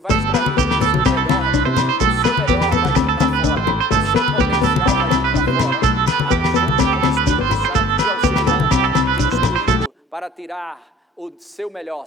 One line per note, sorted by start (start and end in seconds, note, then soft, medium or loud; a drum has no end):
0.09 0.33 G1 medium
0.09 0.25 A3 medium
0.09 1.04 B3 medium
0.09 1.04 G4 medium
0.09 1.04 A4 medium
0.09 0.33 A4 medium
0.09 kick medium
0.09 shekere loud
0.34 0.49 B3 medium
0.34 0.57 B4 medium
0.34 snare medium
0.34 low agogo medium
0.34 shekere medium
0.46 high conga medium
0.57 0.93 D2 medium
0.57 0.72 B3 medium
0.57 0.80 G4 medium
0.57 kick medium
0.57 shekere loud
0.71 snare medium
0.71 low agogo medium
0.81 0.96 B3 medium
0.81 1.04 A4 medium
0.81 low conga medium
0.81 shekere medium
0.94 1.05 B1 medium
0.94 high conga medium
1.05 1.28 C2 loud
1.05 1.21 C4 medium
1.05 2.00 D4 medium
1.05 2.00 E4 medium
1.05 1.17 G4 medium
1.05 2.00 C5 medium
1.05 kick medium
1.05 snare medium
1.05 low agogo medium
1.05 shekere loud
1.17 1.40 A4 medium
1.29 1.64 C2 medium
1.29 1.44 C4 medium
1.29 snare medium
1.29 high conga medium
1.29 low agogo medium
1.41 1.64 B4 medium
1.54 1.62 D4 medium
1.54 kick loud
1.54 snare soft
1.54 shekere medium
1.65 1.89 C3 loud
1.65 1.81 B3 medium
1.65 1.88 C5 medium
1.77 snare medium
1.77 low conga medium
1.77 low agogo medium
1.77 shekere medium
1.89 2.00 C5 medium
2.00 2.24 B1 loud
2.00 2.16 A3 medium
2.00 2.95 B3 medium
2.00 4.85 G4 medium
2.00 2.23 A4 medium
2.00 4.85 A4 medium
2.00 kick medium
2.00 shekere loud
2.24 2.40 B3 medium
2.24 2.47 B4 medium
2.24 snare medium
2.24 low agogo medium
2.24 shekere medium
2.37 high conga medium
2.48 2.83 E2 medium
2.48 2.64 B3 medium
2.48 2.71 G4 medium
2.48 kick medium
2.48 shekere medium
2.61 snare medium
2.61 low agogo medium
2.72 2.88 B3 medium
2.72 2.95 A4 medium
2.72 low conga medium
2.72 shekere medium
2.85 2.96 C2 medium
2.85 snare soft
2.85 high conga medium
2.95 3.19 D2 loud
2.95 3.11 C4 medium
2.95 3.91 D4 medium
2.95 muted clean electric guitar stroke medium
2.95 kick loud
2.95 snare medium
2.95 low agogo medium
2.95 shekere medium
3.09 3.32 A4 medium
3.20 3.55 D2 medium
3.20 3.36 C4 medium
3.20 snare medium
3.20 high conga medium
3.20 low agogo medium
3.20 shekere medium
3.33 3.56 B4 medium
3.44 3.52 D4 medium
3.44 kick loud
3.44 shekere medium
3.56 3.79 A1 medium
3.56 3.79 C5 medium
3.56 muted nylon-string guitar stroke medium
3.67 low conga medium
3.67 low agogo medium
3.80 3.91 C5 medium
3.91 4.15 G1 loud
3.91 4.06 A3 medium
3.91 4.87 B3 medium
3.91 4.14 A4 medium
3.91 kick medium
3.91 shekere medium
4.04 snare soft
4.14 4.30 B3 medium
4.14 4.39 B4 medium
4.14 snare medium
4.14 low agogo medium
4.28 high conga medium
4.38 4.75 D2 loud
4.38 4.54 B3 medium
4.38 4.63 G4 medium
4.38 kick medium
4.38 shekere medium
4.53 snare medium
4.53 low agogo medium
4.61 4.77 B3 medium
4.61 4.86 A4 medium
4.61 low conga medium
4.61 shekere medium
4.76 4.87 B1 medium
4.76 high conga medium
4.86 5.10 C2 loud
4.86 5.02 C4 medium
4.86 5.83 D4 medium
4.86 5.83 E4 medium
4.86 5.00 G4 medium
4.86 5.83 C5 medium
4.86 kick medium
4.86 snare medium
4.86 low agogo medium
4.86 shekere loud
5.00 5.23 A4 medium
5.11 5.46 C2 medium
5.11 5.26 C4 medium
5.11 snare medium
5.11 high conga medium
5.11 low agogo medium
5.11 shekere medium
5.24 5.47 B4 medium
5.34 5.43 D4 medium
5.34 kick medium
5.34 shekere medium
5.47 5.71 C3 medium
5.47 5.63 B3 medium
5.47 5.71 C5 medium
5.59 snare medium
5.59 low conga medium
5.59 low agogo medium
5.59 shekere medium
5.72 5.83 C5 medium
5.82 6.07 B1 loud
5.82 5.98 A3 medium
5.82 6.78 B3 medium
5.82 6.78 G4 medium
5.82 6.06 A4 medium
5.82 8.69 A4 medium
5.82 kick medium
5.82 shekere medium
6.07 6.31 B4 medium
6.07 snare medium
6.07 high conga medium
6.07 low agogo medium
6.07 shekere medium
6.20 high conga medium
6.30 6.66 E2 medium
6.30 6.46 B3 medium
6.30 6.54 G4 medium
6.30 kick medium
6.30 shekere medium
6.44 snare medium
6.44 low agogo medium
6.54 6.70 B3 medium
6.54 6.79 A4 medium
6.54 shekere medium
6.68 6.79 C2 medium
6.68 high conga medium
6.79 7.03 D2 loud
6.79 6.94 C4 medium
6.79 7.75 D4 medium
6.79 8.70 G4 medium
6.79 6.92 G4 medium
6.79 kick loud
6.79 snare medium
6.79 low agogo medium
6.79 shekere loud
6.93 7.16 A4 medium
7.03 7.39 D2 medium
7.03 7.18 C4 medium
7.03 snare medium
7.03 high conga medium
7.03 low agogo medium
7.17 7.39 B4 medium
7.27 7.35 D4 medium
7.27 kick medium
7.27 snare soft
7.27 shekere loud
7.39 7.63 G#1 medium
7.39 7.54 B3 medium
7.39 7.64 C5 medium
7.51 low conga medium
7.51 low agogo medium
7.51 shekere medium
7.65 7.75 C5 medium
7.75 7.98 G1 loud
7.75 7.90 A3 medium
7.75 8.71 B3 medium
7.75 7.98 A4 medium
7.75 kick medium
7.75 shekere medium
7.99 8.15 B3 medium
7.99 8.22 B4 medium
7.99 snare medium
7.99 low agogo medium
7.99 shekere medium
8.23 8.58 D2 medium
8.23 8.39 B3 medium
8.23 8.47 G4 medium
8.23 kick medium
8.23 shekere medium
8.36 snare medium
8.36 low agogo medium
8.47 8.63 B3 medium
8.47 8.70 A4 medium
8.47 low conga medium
8.47 shekere medium
8.60 8.71 B1 medium
8.60 high conga medium
8.71 8.94 C2 loud
8.71 8.87 C4 medium
8.71 9.67 D4 medium
8.71 9.67 E4 medium
8.71 8.84 G4 medium
8.71 9.67 C5 medium
8.71 kick medium
8.71 snare medium
8.71 low agogo medium
8.71 shekere loud
8.84 9.07 A4 medium
8.95 9.30 C2 medium
8.95 9.10 C4 medium
8.95 snare medium
8.95 high conga medium
8.95 low agogo medium
8.95 shekere medium
9.07 9.31 B4 medium
9.19 9.28 D4 medium
9.19 kick medium
9.19 shekere medium
9.32 9.55 A#1 medium
9.32 9.48 B3 medium
9.32 9.54 C5 medium
9.43 snare medium
9.43 low conga medium
9.43 low agogo medium
9.43 shekere medium
9.56 9.67 C5 medium
9.68 9.86 B1 medium
9.68 9.83 A3 medium
9.68 9.86 B3 medium
9.68 9.86 G4 medium
9.68 9.86 A4 medium
9.68 kick medium
9.68 shekere medium
9.80 snare soft